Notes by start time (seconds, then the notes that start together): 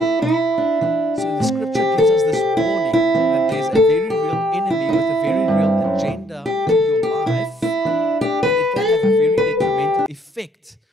Already playing: E3
0.00 E4
0.22 B2 E4
0.58 D4
0.81 E3 D4
1.18 G4
1.40 A2 C4
1.75 G4
1.98 E3 A4
2.33 G4
2.57 E2 E4
2.93 E4
3.15 E3 C4
3.52 G4
3.73 A2 A4
4.10 G4
4.33 E3
4.70 E4
4.89 E2 D#4
4.93 E4
5.27 C4
5.48 G2
5.84 F#2
6.08 E2
6.46 G4
6.67 E3 A4
7.03 G4
7.26 B2 E4
7.62 E4
7.85 E3 D4
8.21 G4
8.43 E2 B4
8.76 A4
9.03 G3
9.38 B4
9.60 E2 G4
9.99 D4